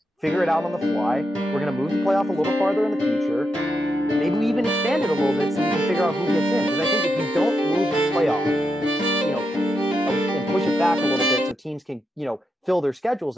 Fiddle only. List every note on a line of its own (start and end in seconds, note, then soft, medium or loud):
4.66 4.89 D5 medium
4.87 5.04 C5 medium
5.03 5.21 A#4 medium
5.19 5.39 A4 medium
5.40 5.47 G4 medium
5.56 5.75 F4 medium
5.74 5.93 A4 loud
5.94 6.09 G4 medium
6.11 6.31 G4 medium
6.29 6.69 A#4 medium
6.67 6.82 D5 medium
6.83 7.05 D5 loud
7.04 7.21 C5 medium
7.19 7.38 A#4 medium
7.37 7.59 A4 medium
7.58 7.76 G4 medium
7.75 7.91 F4 medium
7.92 8.10 A4 medium
8.12 8.23 G4 medium
8.25 8.34 A4 soft
8.33 8.50 G4 medium
8.48 8.83 A4 medium
8.84 8.99 D5 medium
9.01 9.22 D5 medium
9.21 9.39 C5 medium
9.38 9.57 A#4 medium
9.55 9.75 A4 medium
9.77 9.92 G4 medium
9.91 10.09 F4 medium
10.08 10.29 A4 medium
10.28 10.45 G4 medium
10.45 10.62 G4 medium
10.61 10.99 A#4 medium
10.98 11.16 D5 medium
11.17 11.39 D5 medium
11.38 11.51 C5 medium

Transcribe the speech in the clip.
figure it out on the fly. We're going to move the playoff a little farther in the future. Maybe we even expand it a little bit so we can figure out who gets in. Because I think if you don't move the playoff, you know, and push it back a little bit so teams can, you know, fill their schedules